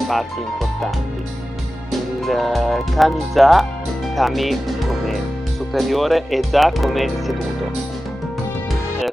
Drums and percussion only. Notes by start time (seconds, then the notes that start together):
0.29 closed hi-hat
0.61 kick, closed hi-hat, tambourine
0.93 kick, closed hi-hat
1.26 closed hi-hat, tambourine
1.58 kick, closed hi-hat, tambourine
1.91 snare, closed hi-hat, tambourine
2.23 closed hi-hat
2.55 kick, closed hi-hat, tambourine
2.88 kick, closed hi-hat
3.20 closed hi-hat, tambourine
3.52 kick, closed hi-hat, tambourine
3.85 snare, tambourine
4.01 snare
4.34 snare
4.50 snare, tambourine
4.67 snare
4.82 kick, crash
5.13 ride, tambourine
5.46 kick, ride, tambourine
5.79 snare, ride, tambourine
6.11 ride
6.43 kick, ride, tambourine
6.76 kick, ride
7.08 ride, tambourine
7.41 ride, tambourine
7.75 snare, tambourine
7.91 snare
8.06 high tom
8.22 mid tom
8.38 mid tom, tambourine
8.55 floor tom
8.71 kick, crash